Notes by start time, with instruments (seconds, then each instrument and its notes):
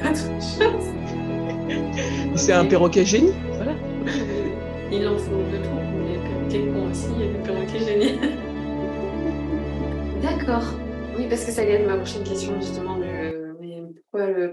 Already playing: double bass section E1, felt piano E2 E4 G#4 B4, cello section E2, harp E3 E4 G#4 B4, french horn section E4
0.01 viola section G#4, violin section G#4
0.05 violin section E5
0.18 viola section E4, felt piano G#4 B4, harp A4, violin section B4
0.24 violin section G#5
0.37 viola section G#4, violin section G#4 E5
0.55 viola section E4, felt piano E4 G#4 B4, french horn section F#4, harp B4, violin section B4
0.61 violin section G#5
0.74 viola section G#4, violin section G#4 E5
0.92 felt piano E2, harp E3, french horn section E4, viola section E4, violin section B4 G#5
1.11 viola section G#4, violin section G#4 E5
1.29 viola section E4, felt piano G#4 B4, harp G#4, violin section B4 G#5
1.47 violin section G#4 E5, viola section G#4
1.65 french horn section D4, harp E4, felt piano E4 G#4 B4, viola section E4, violin section B4 G#5
1.84 violin section G#4 E5, viola section G#4
2.00 french horn section C#4, felt piano E4 G#4 B4, viola section E4, violin section B4 G#5, harp B4
2.19 violin section G#4 E5, viola section G#4
2.37 viola section E4, felt piano G#4 B4, harp A4, violin section B4 G#5
2.54 violin section G#4 E5, viola section G#4
2.73 french horn section B3, viola section E4, felt piano E4 G#4 B4, violin section B4 G#5, harp B4
2.91 viola section G#4, violin section G#4 E5
3.08 double bass section E1, felt piano E2, cello section E2, harp E3, french horn section B3, viola section B4, violin section B4 C#5
3.26 viola section A4, violin section B4 E5
3.45 harp E4, felt piano A4 C#5, viola section B4, violin section B4 C#5
3.64 viola section A4, violin section B4 E5
3.81 french horn section C#4, harp C#4, felt piano E4 A4 C#5, viola section B4, violin section B4 C#5
3.99 viola section A4, violin section B4 E5
4.16 french horn section E4, felt piano E4 A4 C#5, harp A4, viola section B4, violin section B4 C#5
4.35 viola section A4, violin section B4 E5
4.52 harp G#4, felt piano A4 C#5, viola section B4, violin section B4 C#5
4.71 viola section A4, violin section B4 E5
4.89 felt piano E4 A4 C#5, french horn section F#4, harp A4, viola section B4, violin section B4 C#5
5.07 viola section A4, violin section B4 E5
5.24 felt piano E2, harp E3, french horn section E4, viola section B4, violin section B4 C#5
5.42 viola section A4, violin section B4 E5
5.60 harp E4, felt piano A4 C#5, viola section B4, violin section B4 C#5
5.78 viola section A4, violin section B4 E5
5.95 harp C#4, french horn section D4, felt piano E4 A4 C#5, viola section B4, violin section B4 C#5
6.13 viola section A4, violin section B4 E5
6.31 french horn section C#4, felt piano E4 A4 C#5, harp A4, viola section B4, violin section B4 C#5
6.49 viola section A4, violin section B4 E5
6.66 harp G#4, felt piano A4 C#5, viola section B4, violin section B4 C#5
6.84 viola section A4, violin section B4 E5
7.02 french horn section B3, felt piano E4 A4 C#5, harp A4, violin section B4 C#5, viola section B4
7.20 viola section A4, violin section B4 E5
7.36 felt piano D2, cello section D2, double bass section D2, harp D3, french horn section A3, viola section E4, violin section D5
7.54 viola section A4, violin section E5
7.70 harp E4, viola section E4, felt piano A4 D5, violin section D5
7.86 viola section A4, violin section E5
7.90 violin section E5
8.03 french horn section B3, harp D4, viola section E4, violin section D5
8.07 felt piano E4 A4 D5, violin section D5
8.21 viola section A4, violin section E5
8.26 violin section E5
8.37 french horn section D4, harp A4, violin section D5
8.42 viola section E4, felt piano E4 A4 D5, violin section D5
8.55 violin section E5
8.59 viola section A4, violin section E5
8.73 harp G#4, felt piano A4 D5, violin section D5
8.78 viola section E4, violin section D5
8.90 violin section E5
8.95 viola section A4, violin section E5
9.08 viola section E4, felt piano E4 A4, harp A4, violin section D5
9.12 french horn section E4, felt piano D5, violin section D5
9.26 viola section A4, violin section E5
9.31 violin section E5
9.45 felt piano D2, harp D3, french horn section D4, viola section E4, violin section D5
9.62 viola section A4, violin section E5
9.81 harp E4, viola section E4, felt piano A4 D5, violin section D5
9.96 viola section A4, violin section E5
10.14 french horn section C#4, harp D4, felt piano E4 A4 D5, viola section E4, violin section D5
10.33 viola section A4, violin section E5
10.50 french horn section B3, felt piano E4 A4 D5, viola section E4, violin section D5
10.69 viola section A4, violin section E5
10.84 viola section E4, harp G#4, felt piano A4 D5, violin section D5
10.89 violin section D5
11.02 viola section A4, violin section E5
11.20 french horn section A3, viola section E4, felt piano E4 A4 D5, violin section D5
11.39 viola section A4, violin section E5
11.55 double bass section F#1, cello section F#2, harp F#2, felt piano F#2, french horn section B3, viola section F#4, violin section C#5 A5
11.75 viola section A4, violin section A4 F#5
11.92 harp F#4, viola section F#4, felt piano A4 C#5, violin section C#5 A5
12.10 viola section A4, violin section A4 F#5
12.27 french horn section C#4, harp C#4, viola section F#4, felt piano F#4 A4 C#5, violin section C#5 A5
12.46 viola section A4, violin section A4 F#5
12.63 french horn section E4, felt piano F#4 A4 C#5, viola section F#4, harp C#5, violin section C#5 A5
12.82 violin section A4 F#5, viola section A4
13.00 viola section F#4, harp G#4, felt piano A4 C#5, violin section C#5 A5
13.20 violin section A4 F#5, viola section A4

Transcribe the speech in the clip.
autre chose. C'est un perroquet génie, voilà. Oui, oui, oui. Il en faut de tout, des perroquets cons aussi et des perroquets géniaux. D'accord. Oui, parce que ça allait être ma prochaine question justement du euh, mais pourquoi le